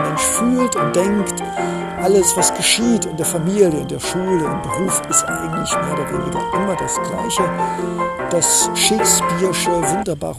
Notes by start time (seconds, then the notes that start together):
Already playing: A1 A2 D5 D6
0.16 C5 C6
0.35 F3 C4 F4 D5 D6
0.59 C5 C6
0.76 A#1 A#2 D5 D6
0.99 A#4 A#5
1.18 F3 D4 F4
1.40 G4 G5
1.56 F1 F2 F4 F5
1.81 G4 G5
1.98 F3 D4 F4 F5
2.21 A#4 A#5
2.38 C2 C3 A4 F5 A5
2.80 F3 C4 F4
3.21 F1 F2
3.63 F3 C4 F4
4.03 C2 C3
4.27 A#4 A#5
4.45 E2 E3 D5 D6
4.69 C5 C6
4.88 D2 D3 D5 D6
5.11 E5 E6
5.27 E2 E3 F5 F6
5.53 E5 E6
5.70 F1 F2 D5 D6
5.91 C5 C6
6.13 F3 A3 F4
6.35 A#4 A#5
6.53 C2 C3 C5 C6
6.77 A#4 A#5
6.95 F3 A3 F4 C5 C6
7.18 A#4 A#5
7.37 F1 F2 C5 C6
7.58 A4 A5
7.77 F3 A3 F4
7.99 C5 C6
8.19 C2 C3
8.44 A#4 A#5
8.60 F3 A3 F4 A4 A5
8.83 G4 G5
8.99 F1 F2 A4 A5
9.21 C5 C6
9.42 F3 A3 D#4
9.65 A4 A5
9.82 C2 C3 G4 G5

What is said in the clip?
Mensch fühlt und denkt, alles, was geschieht in der Familie, in der Schule, im Beruf, ist eigentlich mehr oder weniger immer das Gleiche. Das Shakespeare'sche, wunderbar